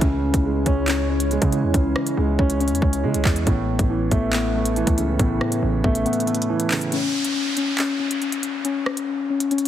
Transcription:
Already playing: C#4 E4
0.01 C#2 C#3 G#3 C#4 C#5, kick, closed hi-hat
0.34 C#2, kick, closed hi-hat
0.45 G#3
0.66 C#2 C#4, kick, closed hi-hat
0.87 C#4 C#5, clap, closed hi-hat
1.09 C#4
1.20 closed hi-hat
1.31 G#3, closed hi-hat
1.42 C#3, kick, closed hi-hat
1.52 E3, closed hi-hat
1.63 E2
1.74 C#2 C#3 C#4, kick, closed hi-hat
1.96 cross-stick
2.07 closed hi-hat
2.17 C#2 G#3
2.39 C#2 C#4, kick
2.50 closed hi-hat
2.60 C#4 C#5, closed hi-hat
2.68 E2, closed hi-hat
2.75 closed hi-hat
2.82 C#2 C#4, kick
2.93 closed hi-hat
3.04 C#3 G#3
3.14 C#2, closed hi-hat
3.25 E2 E3, kick, clap
3.36 closed hi-hat
3.47 A1 A2 A3 B3 C#4 E4 B4, kick, closed hi-hat
3.79 A1, kick, closed hi-hat
3.90 E3
4.11 A1 A3 B3, kick, closed hi-hat
4.33 B3, clap, closed hi-hat
4.55 A3 B3
4.66 closed hi-hat
4.76 E3, closed hi-hat
4.87 C#2, kick, closed hi-hat
4.98 C#3, closed hi-hat
5.19 A1 A2 B3, kick, closed hi-hat
5.41 cross-stick
5.52 closed hi-hat
5.63 A1 E3
5.84 A1 A3 B3, kick
5.95 closed hi-hat
6.06 B3, closed hi-hat
6.13 closed hi-hat
6.20 closed hi-hat
6.27 A3 B3, closed hi-hat
6.35 closed hi-hat
6.42 closed hi-hat
6.49 E3
6.60 closed hi-hat
6.70 C#3, clap, open hi-hat
6.81 closed hi-hat
6.92 C#4, closed hi-hat, downlifter
7.25 closed hi-hat
7.57 C#4, closed hi-hat
7.78 C#4, clap, closed hi-hat
8.00 C#4
8.11 closed hi-hat
8.22 closed hi-hat
8.32 closed hi-hat
8.43 closed hi-hat
8.65 C#4, closed hi-hat
8.86 cross-stick
8.97 closed hi-hat
9.30 C#4
9.40 closed hi-hat
9.51 C#4, closed hi-hat
9.58 closed hi-hat

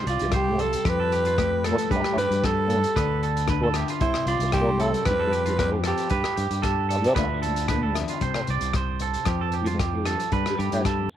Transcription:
Already playing: C3 C4
0.06 C2 F4 D5, closed hi-hat
0.19 C2, closed hi-hat
0.32 G3 C5, kick, cross-stick, closed hi-hat
0.36 G4
0.59 G4 A4, closed hi-hat
0.73 closed hi-hat
0.85 F2 F3 G4, kick, cross-stick, closed hi-hat
0.89 B4
1.00 A4
1.12 G4, closed hi-hat
1.25 F4, closed hi-hat
1.38 A3 G4, kick, cross-stick, closed hi-hat
1.64 A4, muted nylon-string guitar stroke, cross-stick, closed hi-hat
1.78 closed hi-hat
1.90 G2 G3 G4 B4, kick, closed hi-hat
2.04 cross-stick
2.16 G2 G4 B4, closed hi-hat
2.30 G2, closed hi-hat
2.42 G4 A4, kick, cross-stick, closed hi-hat
2.70 G4 A4, closed hi-hat
2.84 closed hi-hat
2.96 D2 D3 B4, kick, cross-stick, closed hi-hat
3.23 A4, closed hi-hat
3.37 closed hi-hat
3.47 D4 B4, kick, cross-stick, closed hi-hat
3.63 A4
3.74 G4 E5, cross-stick, closed hi-hat
3.88 F4, closed hi-hat
4.01 C2 C3 E4 C5, kick, closed hi-hat
4.14 cross-stick
4.26 C2 F4 D5, closed hi-hat
4.39 C2, closed hi-hat
4.52 G3 G4 C5, kick, cross-stick, closed hi-hat
4.80 G4 A4, closed hi-hat
4.94 closed hi-hat
5.05 F2 F3 G4 B4, kick, cross-stick, closed hi-hat
5.20 A4
5.32 G4, closed hi-hat
5.46 F4, closed hi-hat
5.58 C4 G4 B4, kick, cross-stick, closed hi-hat
5.84 F4 G4 A4, cross-stick, closed hi-hat
5.98 closed hi-hat
6.10 G2 B4, muted nylon-string guitar stroke, kick, closed hi-hat
6.24 cross-stick
6.36 G2 G4, closed hi-hat
6.50 G2, closed hi-hat
6.62 G4 A4, kick, cross-stick, closed hi-hat
6.89 A4 D5, closed hi-hat
7.04 closed hi-hat
7.15 D2 D3 D4 F4 A4 B4 E5, kick, cross-stick, closed hi-hat
7.42 A4, closed hi-hat
7.56 closed hi-hat
7.68 D4 B4, kick, cross-stick, closed hi-hat
7.83 A4
7.94 E5, muted clean electric guitar stroke, cross-stick, closed hi-hat
8.08 F4, closed hi-hat
8.21 C2 C3 C5, kick, closed hi-hat
8.34 cross-stick
8.47 C2 D5, closed hi-hat
8.61 C2, closed hi-hat
8.73 C5, kick, cross-stick, closed hi-hat
8.99 A4, muted nylon-string guitar stroke, closed hi-hat
9.14 closed hi-hat
9.25 F2 F3 G4, kick, cross-stick, closed hi-hat
9.41 A4
9.52 G4, closed hi-hat
9.66 F4, closed hi-hat
9.79 G4, kick, cross-stick, closed hi-hat
10.05 A4, cross-stick, closed hi-hat
10.20 closed hi-hat
10.32 G2 G3 B4, kick, closed hi-hat
10.46 cross-stick
10.59 G2 G4, closed hi-hat
10.72 G2, closed hi-hat
10.82 G4 A4, kick, cross-stick, closed hi-hat

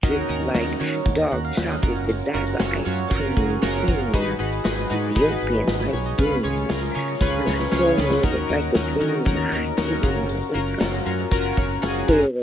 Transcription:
0.03 D#2 D#3 C#4 D#4 F#4 A#4, kick, closed hi-hat
0.16 closed hi-hat
0.28 D#2 C#4 D#4 F#4 A#4, closed hi-hat
0.42 closed hi-hat
0.54 D#2 C#4 D#4 F#4 A#4, snare
0.68 closed hi-hat
0.80 D#3 C#4 D#4 F#4 C#5, closed hi-hat
0.93 closed hi-hat
1.06 D#2, kick, closed hi-hat
1.19 A#5, closed hi-hat
1.31 D#2 F#5, closed hi-hat
1.45 F5, closed hi-hat
1.57 D#2, snare
1.70 D#5, closed hi-hat
1.82 F#1 C#4 F4 F#4 A#4, kick, open hi-hat
1.96 closed hi-hat
2.09 closed hi-hat
2.22 closed hi-hat
2.33 F#1 C#4 F4 F#4 A#4, closed hi-hat
2.47 closed hi-hat
2.59 F#1 C#4 F4 F#4 C#5, snare
2.73 closed hi-hat
2.85 F#2 C#4 F4 F#4 C#5, closed hi-hat
2.98 closed hi-hat
3.10 F#1 C#4 F4 F#4 A#4, kick, closed hi-hat
3.24 closed hi-hat
3.36 F#1 C#4 F4 F#4 G#4, kick, closed hi-hat
3.50 closed hi-hat
3.62 F#1 C#4 F4 F#4 A#4, snare
3.75 closed hi-hat
3.88 F#1 C#4 F4 F#4 A#4, kick, open hi-hat
4.01 closed hi-hat
4.13 G#1 G#2 D#4 F#4 G#4 B4, kick, closed hi-hat
4.26 closed hi-hat
4.39 G#1 D#4 F#4 G#4 B4, closed hi-hat
4.52 closed hi-hat
4.64 G#1 D#4 F#4 G#4 B4, snare
4.78 closed hi-hat
4.90 G#2 D#4 F#4 G#4 B4, closed hi-hat
5.03 closed hi-hat
5.15 G#1 D#4 F#4 G#4 B4, kick, closed hi-hat
5.29 closed hi-hat
5.42 G#1, closed hi-hat
5.55 closed hi-hat
5.67 G#1, snare
5.80 B4, closed hi-hat
5.93 B1 C#5, open hi-hat
6.06 D#5, closed hi-hat
6.18 C#2 C#3 C#4 F4 G#4 B4, kick, closed hi-hat
6.32 closed hi-hat
6.43 C#2 C#4 F4 G#4 C#5, closed hi-hat
6.57 closed hi-hat
6.69 C#2 C#4 F4 G#4 A#4, snare
6.82 closed hi-hat
6.95 C#3 C#4 F4 G#4 C#5, closed hi-hat
7.08 closed hi-hat
7.21 C#2 C#4 F4 G#4 B4, kick, snare
7.46 C#2 C#4 F4 G#4 C#5, snare
7.59 snare
7.71 C#2 C#4 F4 G#4 C#5, snare
7.97 C#2 C#4 F4 G#4 B4, snare
8.10 snare
8.23 D#2 D#3 C#4 D#4 F#4 A#4, kick, closed hi-hat
8.37 closed hi-hat
8.48 D#2 C#4 D#4 F#4 A#4, closed hi-hat
8.62 closed hi-hat
8.74 D#2 C#4 D#4 F#4 A#4, snare
8.88 closed hi-hat
9.00 D#3 C#4 D#4 F#4 A#4, closed hi-hat
9.14 closed hi-hat
9.25 D#2 C#4 D#4 F#4 A#4, kick, closed hi-hat
9.39 closed hi-hat
9.51 D#2 C#4 D#4 F#4 A#4, closed hi-hat
9.65 closed hi-hat
9.77 D#2 C#4 D#4 F#4 A#4, snare
9.90 closed hi-hat
10.03 F#1 C#4 F4 F#4 A#4, kick, open hi-hat
10.16 closed hi-hat
10.29 closed hi-hat
10.42 closed hi-hat
10.54 F#1 C#4 F4 F#4 A#4, closed hi-hat
10.67 closed hi-hat
10.79 F#1 C#4 F4 F#4 A#4, snare
10.94 closed hi-hat
11.05 F#2 C#4 F4 F#4 A#4, closed hi-hat
11.19 closed hi-hat
11.31 F#1 C#4 F4 F#4 A#4, kick, closed hi-hat
11.45 closed hi-hat
11.56 F#1 C#4 F4 F#4 C#5, kick, closed hi-hat
11.71 closed hi-hat
11.82 F#1 C#4 F4 F#4 G#4 G#5, snare
11.96 closed hi-hat
12.08 F#1 C#4 F4 F#4 A#4 F#5, kick, open hi-hat
12.22 closed hi-hat

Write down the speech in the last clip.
drip like dark chocolate, Godiva ice cream, steam, Ethiopian light beam. When I saw him, it was like a dream, and I didn't want to wake up. Clear